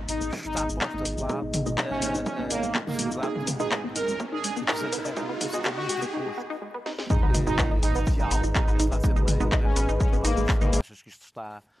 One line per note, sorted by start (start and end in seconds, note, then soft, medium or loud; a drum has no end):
0.00 1.27 B2 medium
0.00 1.27 G#3 medium
0.00 6.09 B3 medium
0.00 1.27 D#4 loud
0.00 6.09 D#4 medium
0.00 6.09 G#4 medium
0.00 6.09 D#5 loud
0.00 riser medium
0.09 0.19 G#1 medium
0.09 0.15 G#3 medium
0.09 0.32 D#4 medium
0.09 open hi-hat loud
0.09 shaker medium
0.21 0.30 G#1 medium
0.21 0.25 B3 loud
0.21 shaker soft
0.33 0.39 D#4 loud
0.33 kick loud
0.33 shaker soft
0.45 0.55 G#1 medium
0.45 0.51 G#3 medium
0.45 0.68 D#4 loud
0.57 0.67 G#1 loud
0.57 0.61 B3 loud
0.57 open hi-hat loud
0.57 shaker medium
0.69 0.79 G#1 medium
0.69 0.76 D#4 medium
0.69 shaker soft
0.81 0.88 G#3 medium
0.81 1.04 D#4 loud
0.81 kick loud
0.81 clap loud
0.81 shaker soft
0.94 1.03 G#1 medium
0.94 0.97 B3 loud
1.05 1.15 G#1 loud
1.05 1.12 D#4 loud
1.05 open hi-hat loud
1.05 shaker medium
1.18 1.27 G#1 loud
1.18 1.24 G#3 medium
1.18 shaker soft
1.29 1.63 B2 medium
1.29 1.63 G#3 medium
1.29 1.33 B3 loud
1.29 1.63 D#4 loud
1.29 kick loud
1.29 shaker soft
1.42 1.51 G#1 medium
1.42 1.48 D#4 loud
1.54 1.64 G#1 medium
1.54 1.60 G#3 medium
1.54 open hi-hat loud
1.54 mid tom medium
1.54 shaker medium
1.66 1.76 G#1 medium
1.66 3.20 B2 medium
1.66 3.20 G#3 medium
1.66 1.70 B3 loud
1.66 3.20 D#4 medium
1.66 shaker soft
1.78 1.85 D#4 loud
1.78 kick loud
1.78 clap loud
1.78 shaker soft
1.90 2.00 G#1 medium
1.90 1.97 G#3 medium
1.90 2.13 C#4 loud
2.02 2.12 G#1 loud
2.02 2.06 B3 loud
2.02 open hi-hat loud
2.02 shaker medium
2.15 2.24 G#1 medium
2.15 2.21 D#4 loud
2.15 shaker soft
2.26 2.33 G#3 medium
2.26 2.42 C#4 medium
2.26 kick loud
2.26 shaker soft
2.39 2.48 G#1 medium
2.39 2.43 B3 loud
2.50 2.61 G#1 loud
2.50 2.74 A#3 loud
2.50 2.57 D#4 loud
2.50 open hi-hat loud
2.50 shaker medium
2.63 2.72 G#1 medium
2.63 2.69 G#3 medium
2.63 shaker soft
2.75 2.79 B3 loud
2.75 kick loud
2.75 clap loud
2.75 shaker soft
2.87 2.97 G#1 medium
2.87 3.10 A#3 medium
2.87 2.93 D#4 loud
2.87 mid tom medium
2.99 3.09 G#1 medium
2.99 3.05 G#3 medium
2.99 open hi-hat loud
2.99 shaker medium
3.11 3.21 G#1 loud
3.11 3.15 B3 loud
3.11 shaker soft
3.23 3.57 B2 medium
3.23 3.57 G#3 medium
3.23 3.30 D#4 loud
3.23 3.57 D#4 medium
3.23 3.46 G#4 loud
3.23 kick loud
3.23 shaker soft
3.36 3.45 G#1 medium
3.36 3.42 G#3 medium
3.36 mid tom medium
3.47 3.57 G#1 medium
3.47 3.51 B3 loud
3.47 open hi-hat loud
3.47 mid tom medium
3.47 shaker medium
3.60 3.69 G#1 medium
3.60 5.14 B2 medium
3.60 5.14 G#3 medium
3.60 3.66 D#4 loud
3.60 5.14 D#4 loud
3.60 3.83 G#4 loud
3.60 shaker soft
3.71 3.78 G#3 medium
3.71 kick loud
3.71 clap loud
3.71 shaker soft
3.84 3.93 G#1 medium
3.84 3.88 B3 loud
3.96 4.06 G#1 medium
3.96 4.02 D#4 loud
3.96 4.19 A#4 loud
3.96 open hi-hat loud
3.96 shaker medium
4.08 4.18 G#1 medium
4.08 4.14 G#3 medium
4.08 shaker soft
4.20 4.24 B3 loud
4.20 kick loud
4.20 shaker soft
4.32 4.42 G#1 medium
4.32 4.39 D#4 loud
4.32 4.55 G#4 medium
4.44 4.54 G#1 loud
4.44 4.51 G#3 medium
4.44 open hi-hat loud
4.44 shaker medium
4.57 4.66 G#1 medium
4.57 4.60 B3 loud
4.57 shaker soft
4.68 4.75 D#4 loud
4.68 4.91 A#4 medium
4.68 kick loud
4.68 clap loud
4.68 shaker soft
4.81 4.90 G#1 medium
4.81 4.87 G#3 medium
4.92 5.03 G#1 loud
4.92 4.96 B3 loud
4.92 open hi-hat loud
4.92 shaker medium
5.05 5.14 G#1 medium
5.05 5.11 D#4 loud
5.05 shaker soft
5.17 5.50 B2 loud
5.17 5.23 G#3 medium
5.17 5.50 G#3 medium
5.17 5.50 D#4 loud
5.17 kick loud
5.17 shaker soft
5.29 5.39 G#1 medium
5.29 5.33 B3 loud
5.41 5.51 G#1 loud
5.41 5.47 D#4 loud
5.41 open hi-hat loud
5.41 mid tom medium
5.41 shaker medium
5.53 5.63 G#1 medium
5.53 6.13 B2 medium
5.53 5.60 G#3 medium
5.53 6.13 G#3 medium
5.53 6.13 D#4 medium
5.53 shaker soft
5.65 5.69 B3 loud
5.65 kick loud
5.65 clap loud
5.65 shaker soft
5.77 5.87 G#1 medium
5.77 5.84 D#4 loud
5.77 6.01 F#4 loud
5.89 5.99 G#1 loud
5.89 5.96 G#3 medium
5.89 open hi-hat loud
5.89 shaker medium
6.02 6.11 G#1 medium
6.02 6.05 B3 loud
6.02 shaker soft
6.13 6.20 D#4 loud
6.26 6.32 G#3 medium
6.38 6.42 B3 loud
6.50 6.56 D#4 loud
6.62 6.68 G#3 medium
6.74 6.78 B3 loud
6.86 6.93 D#4 loud
6.86 snare medium
6.99 7.05 G#3 medium
6.99 snare medium
7.10 7.44 B2 medium
7.10 7.17 G#3 medium
7.10 7.44 G#3 medium
7.10 7.44 D#4 medium
7.10 7.33 D#4 loud
7.10 7.17 G#4 medium
7.10 10.81 G#4 medium
7.10 10.81 B4 medium
7.10 10.81 D#5 medium
7.10 10.81 B5 medium
7.10 kick loud
7.10 impact medium
7.10 shaker soft
7.23 7.32 G#1 medium
7.23 7.26 B3 loud
7.23 7.26 B4 medium
7.23 mid tom medium
7.34 7.44 G#1 medium
7.34 7.41 D#4 loud
7.34 7.41 D#5 medium
7.34 open hi-hat loud
7.34 mid tom loud
7.34 shaker medium
7.47 7.56 G#1 medium
7.47 9.01 B2 medium
7.47 7.53 G#3 medium
7.47 9.01 G#3 medium
7.47 7.70 D#4 loud
7.47 9.01 D#4 loud
7.47 7.53 G#4 medium
7.47 shaker soft
7.58 7.62 B3 loud
7.58 7.63 B4 medium
7.58 kick loud
7.58 clap loud
7.58 shaker soft
7.71 7.81 G#1 medium
7.71 7.77 D#4 medium
7.71 7.77 D#5 medium
7.83 7.93 G#1 medium
7.83 7.89 G#3 medium
7.83 8.06 D#4 loud
7.83 7.89 G#4 medium
7.83 open hi-hat loud
7.83 shaker medium
7.95 8.05 G#1 medium
7.95 7.99 B3 loud
7.95 7.99 B4 medium
7.95 shaker soft
8.07 8.14 D#4 loud
8.07 8.14 D#5 medium
8.07 kick loud
8.07 shaker soft
8.19 8.29 F#1 medium
8.19 8.26 G#3 medium
8.19 8.42 D#4 medium
8.19 8.26 G#4 soft
8.19 shaker soft
8.31 8.41 G#1 loud
8.31 8.35 B3 loud
8.31 8.35 B4 medium
8.31 open hi-hat loud
8.31 shaker medium
8.44 8.53 G#1 medium
8.44 8.50 D#4 loud
8.44 8.50 D#5 medium
8.44 shaker soft
8.55 8.62 G#3 medium
8.55 8.78 D#4 loud
8.55 8.62 G#4 medium
8.55 kick loud
8.55 clap loud
8.55 shaker medium
8.68 8.77 G#1 medium
8.68 8.72 B3 loud
8.68 8.72 B4 medium
8.68 shaker soft
8.79 8.90 G#1 loud
8.79 8.86 D#4 loud
8.79 8.86 D#5 medium
8.79 open hi-hat loud
8.79 shaker medium
8.92 9.01 G#1 loud
8.92 8.98 G#3 medium
8.92 8.98 G#4 medium
8.92 shaker soft
9.04 9.37 B2 medium
9.04 9.37 G#3 medium
9.04 9.08 B3 loud
9.04 9.37 D#4 loud
9.04 9.08 B4 medium
9.04 kick loud
9.04 shaker soft
9.16 9.26 G#1 medium
9.16 9.22 D#4 loud
9.16 9.22 D#5 medium
9.16 mid tom medium
9.16 shaker soft
9.28 9.38 G#1 medium
9.28 9.35 G#3 medium
9.28 9.34 G#4 medium
9.28 open hi-hat loud
9.28 mid tom medium
9.28 shaker medium
9.40 9.50 G#1 medium
9.40 10.81 B2 medium
9.40 10.81 G#3 medium
9.40 9.44 B3 loud
9.40 10.81 D#4 medium
9.40 9.44 B4 medium
9.40 shaker soft
9.52 9.59 D#4 loud
9.52 9.59 D#5 medium
9.52 kick loud
9.52 clap loud
9.52 shaker soft
9.65 9.74 G#1 medium
9.65 9.71 G#3 medium
9.65 9.88 C#4 loud
9.65 9.71 G#4 medium
9.76 9.86 G#1 loud
9.76 9.80 B3 loud
9.76 9.80 B4 medium
9.76 open hi-hat loud
9.76 shaker medium
9.89 9.98 G#1 medium
9.89 9.95 D#4 loud
9.89 9.95 D#5 medium
9.89 shaker soft
10.00 10.07 G#3 medium
10.00 10.16 C#4 medium
10.00 10.07 G#4 medium
10.00 kick loud
10.00 shaker soft
10.13 10.22 F#1 medium
10.13 10.17 B3 medium
10.13 10.17 B4 medium
10.13 shaker soft
10.25 10.35 G#1 loud
10.25 10.48 A#3 loud
10.25 10.31 D#4 loud
10.25 10.31 D#5 medium
10.25 open hi-hat loud
10.25 shaker medium
10.37 10.47 G#1 medium
10.37 10.43 G#3 medium
10.37 10.43 G#4 medium
10.37 shaker soft
10.49 10.53 B3 loud
10.49 10.53 B4 medium
10.49 kick loud
10.49 clap loud
10.49 shaker soft
10.61 10.71 G#1 medium
10.61 10.81 A#3 medium
10.61 10.68 D#4 loud
10.61 10.68 D#5 medium
10.61 mid tom medium
10.61 shaker soft
10.73 10.81 G#1 loud
10.73 10.80 G#3 medium
10.73 10.80 G#4 medium
10.73 open hi-hat loud
10.73 shaker medium